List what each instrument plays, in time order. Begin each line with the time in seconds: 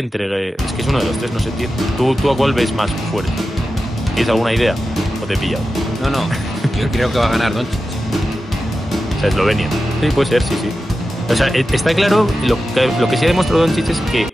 0.59 fingered electric bass D1, distorted electric guitar D2 A2, kick, ride
0.69 fingered electric bass D1, distorted electric guitar D2 A2
0.79 fingered electric bass D1, distorted electric guitar D2 A2, ride
0.89 fingered electric bass F1, distorted electric guitar F2 C3, kick
1.00 fingered electric bass D1, distorted electric guitar D2 A2, snare, ride
1.10 fingered electric bass D1, distorted electric guitar D2 A2
1.19 muted overdriven electric guitar stroke, muted fingered electric bass stroke, muted distorted electric guitar stroke, ride
1.29 muted overdriven electric guitar stroke, muted fingered electric bass stroke, muted distorted electric guitar stroke, snare
1.39 fingered electric bass D1, distorted electric guitar D2 A2, kick, ride
1.49 fingered electric bass D1, distorted electric guitar D2 A2
1.59 fingered electric bass D1, distorted electric guitar D2 A2, ride
1.69 fingered electric bass D1, distorted electric guitar D2 A2
1.78 fingered electric bass G1, distorted electric guitar G2 D3, snare, ride
1.88 fingered electric bass D1, distorted electric guitar D2 A2, kick
1.98 muted overdriven electric guitar stroke, muted distorted electric guitar stroke, muted fingered electric bass stroke, ride
2.18 fingered electric bass G1, distorted electric guitar G2 D3, kick, ride
2.29 fingered electric bass D1, distorted electric guitar D2 A2
2.38 fingered electric bass D1, distorted electric guitar D2 A2, ride
2.48 fingered electric bass D1, distorted electric guitar D2 A2
2.57 fingered electric bass D1, distorted electric guitar D2 A2, snare, ride
2.67 fingered electric bass D1, distorted electric guitar D2 A2
2.77 muted distorted electric guitar stroke, muted overdriven electric guitar stroke, muted fingered electric bass stroke, ride
2.87 fingered electric bass G#1, distorted electric guitar G#2 D#3, kick, snare
2.96 fingered electric bass A1, distorted electric guitar A2 E3, ride
3.06 muted distorted electric guitar stroke, muted fingered electric bass stroke, muted overdriven electric guitar stroke
3.15 fingered electric bass D1, distorted electric guitar D2 A2, ride
3.26 fingered electric bass D1, distorted electric guitar D2 A2, kick
3.36 muted distorted electric guitar stroke, muted fingered electric bass stroke, muted overdriven electric guitar stroke, snare, ride
3.47 muted distorted electric guitar stroke, muted overdriven electric guitar stroke, muted fingered electric bass stroke
3.57 fingered electric bass D#1, distorted electric guitar D#2 A#2, kick, ride
3.67 fingered electric bass D1, distorted electric guitar D2 A2
3.76 fingered electric bass D1, distorted electric guitar D2 A2, kick, ride
3.87 fingered electric bass D1, distorted electric guitar D2 A2
3.96 fingered electric bass D1, distorted electric guitar D2 A2, ride
4.06 fingered electric bass F1, distorted electric guitar F2 C3, kick
4.16 fingered electric bass D1, distorted electric guitar D2 A2, snare, ride
4.26 fingered electric bass D1, distorted electric guitar D2 A2
4.36 muted overdriven electric guitar stroke, muted distorted electric guitar stroke, muted fingered electric bass stroke, ride
4.46 muted overdriven electric guitar stroke, muted fingered electric bass stroke, muted distorted electric guitar stroke
4.56 fingered electric bass D1, distorted electric guitar D2 A2, kick, ride
4.66 fingered electric bass D1, distorted electric guitar D2 A2
4.76 fingered electric bass D1, distorted electric guitar D2 A2, ride
4.85 fingered electric bass D1, distorted electric guitar D2 A2
4.96 fingered electric bass G1, distorted electric guitar G2 D3, snare, ride
5.05 fingered electric bass D1, distorted electric guitar D2 A2, kick
5.16 muted fingered electric bass stroke, muted distorted electric guitar stroke, muted overdriven electric guitar stroke, ride
5.35 fingered electric bass G1, distorted electric guitar G2 D3, kick, ride
5.45 fingered electric bass D1, distorted electric guitar D2 A2
5.55 fingered electric bass D1, distorted electric guitar D2 A2, ride
5.65 fingered electric bass D1, distorted electric guitar D2 A2
5.74 fingered electric bass D1, distorted electric guitar D2 A2, snare, ride
5.84 fingered electric bass D1, distorted electric guitar D2 A2
5.94 muted fingered electric bass stroke, muted distorted electric guitar stroke, muted overdriven electric guitar stroke, ride
6.04 fingered electric bass G#1, distorted electric guitar G#2 D#3, kick
6.14 fingered electric bass A1, distorted electric guitar A2 E3, ride
6.24 muted distorted electric guitar stroke, muted fingered electric bass stroke, muted overdriven electric guitar stroke
6.33 fingered electric bass D1, distorted electric guitar D2 A2, ride
6.43 fingered electric bass D1, distorted electric guitar D2 A2
6.54 muted distorted electric guitar stroke, muted fingered electric bass stroke, muted overdriven electric guitar stroke, snare
6.63 muted distorted electric guitar stroke, muted fingered electric bass stroke, muted overdriven electric guitar stroke
6.73 fingered electric bass D#1, distorted electric guitar D#2 A#2, kick
6.83 fingered electric bass D1, distorted electric guitar D2 A2
6.92 fingered electric bass D1, distorted electric guitar D2 A2, kick, crash
7.03 fingered electric bass D1, distorted electric guitar D2 A2
7.13 fingered electric bass D1, distorted electric guitar D2 A2, ride
7.22 fingered electric bass F1, distorted electric guitar F2 C3, kick
7.33 fingered electric bass D1, distorted electric guitar D2 A2, snare, ride
7.43 fingered electric bass D1, distorted electric guitar D2 A2
7.53 muted distorted electric guitar stroke, muted overdriven electric guitar stroke, muted fingered electric bass stroke, ride
7.62 muted distorted electric guitar stroke, muted overdriven electric guitar stroke, muted fingered electric bass stroke, snare
7.72 fingered electric bass D1, distorted electric guitar D2 A2, kick, ride
7.82 fingered electric bass D1, distorted electric guitar D2 A2
7.92 fingered electric bass D1, distorted electric guitar D2 A2, ride
8.02 fingered electric bass D1, distorted electric guitar D2 A2
8.12 fingered electric bass G1, distorted electric guitar G2 D3, snare, ride
8.21 fingered electric bass D1, distorted electric guitar D2 A2, kick
8.32 muted overdriven electric guitar stroke, muted distorted electric guitar stroke, muted fingered electric bass stroke, ride
8.51 fingered electric bass G1, distorted electric guitar G2 D3, kick, ride
8.61 fingered electric bass D1, distorted electric guitar D2 A2
8.72 fingered electric bass D1, distorted electric guitar D2 A2, ride
8.81 fingered electric bass D1, distorted electric guitar D2 A2
8.91 fingered electric bass D1, distorted electric guitar D2 A2, snare, ride
9.00 fingered electric bass D1, distorted electric guitar D2 A2
9.11 fingered electric bass G1, distorted electric guitar G2 D3 G3, kick, ride
9.30 fingered electric bass D1, distorted electric guitar D2 A2 D3, kick, ride
9.51 ride
9.70 fingered electric bass D#1, distorted electric guitar D#2 A#2 D#3, snare, ride
9.91 ride
10.10 fingered electric bass A#1, distorted electric guitar A#2 F3, kick, ride
10.20 fingered electric bass A#1, distorted electric guitar A#2 F3
10.29 fingered electric bass A#1, distorted electric guitar A#2 F3, ride
10.40 fingered electric bass C2, distorted electric guitar C3 G3, kick
10.49 fingered electric bass A#1, distorted electric guitar A#2 F3, snare, ride
10.59 fingered electric bass A#1, distorted electric guitar A#2 F3
10.69 muted distorted electric guitar stroke, muted overdriven electric guitar stroke, muted fingered electric bass stroke, ride
10.80 muted overdriven electric guitar stroke, muted distorted electric guitar stroke, muted fingered electric bass stroke, snare
10.90 fingered electric bass A#1, distorted electric guitar A#2 F3, kick, ride
11.00 fingered electric bass A#1, distorted electric guitar A#2 F3
11.10 fingered electric bass A#1, distorted electric guitar A#2 F3, ride
11.20 fingered electric bass A#1, distorted electric guitar A#2 F3
11.29 fingered electric bass D2, distorted electric guitar D3 A3, snare, ride
11.39 fingered electric bass A#1, distorted electric guitar A#2 F3, kick
11.49 muted overdriven electric guitar stroke, muted distorted electric guitar stroke, muted fingered electric bass stroke, ride
11.68 fingered electric bass D2, distorted electric guitar D3 A3, kick, ride
11.80 fingered electric bass A#1, distorted electric guitar A#2 F3
11.89 fingered electric bass A#1, distorted electric guitar A#2 F3, ride
11.99 fingered electric bass A#1, distorted electric guitar A#2 F3
12.08 fingered electric bass A#1, distorted electric guitar A#2 F3, snare, ride
12.20 fingered electric bass A#1, distorted electric guitar A#2 F3
12.28 fingered electric bass D2, distorted electric guitar D3 A3 D4, kick, ride
12.49 fingered electric bass A#1, distorted electric guitar A#2 F3 A#3, kick, ride
12.68 ride
12.88 fingered electric bass A#1, distorted electric guitar A#2 F3 A#3, lead electric guitar F5, snare
13.09 snare
13.27 fingered electric bass D1, distorted electric guitar D2 A2 D3, lead electric guitar D5, kick, crash
13.48 fingered electric bass D1, distorted electric guitar D2 A2, kick, ride
13.66 fingered electric bass D1, distorted electric guitar D2 A2, lead electric guitar C5, snare, ride
13.87 fingered electric bass C2, distorted electric guitar D2 A2 D3, lead electric guitar A4, kick, ride
13.98 snare
14.05 fingered electric bass A#1, distorted electric guitar A#2 F3 A#3, lead electric guitar A#4, kick, ride